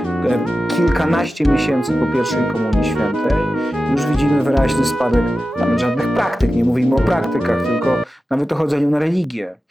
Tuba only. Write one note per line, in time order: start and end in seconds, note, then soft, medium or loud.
0.03 0.26 F2 medium
0.45 0.69 A#1 medium
0.89 1.20 F2 medium
1.45 1.68 G#1 medium
1.88 2.11 D#2 medium
2.30 2.53 G#1 medium
2.72 3.04 D#2 medium
3.30 3.53 G#1 medium
3.72 3.95 D#2 medium
4.14 4.37 G#1 medium
4.57 4.88 D#2 medium
5.13 5.37 A#1 medium
5.56 5.79 F2 medium
5.98 6.22 A#1 medium
6.41 6.72 F2 medium
6.97 7.21 A#1 medium
7.40 7.63 F2 medium
7.82 8.04 A#1 medium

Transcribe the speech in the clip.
-hmm. Kilkanaście miesięcy po pierwszej komunii świętej już widzimy wyraźny spadek tam żadnych praktyk, nie mówimy mm o mhm. praktykach, tylko nawet o chodzeniu na religię.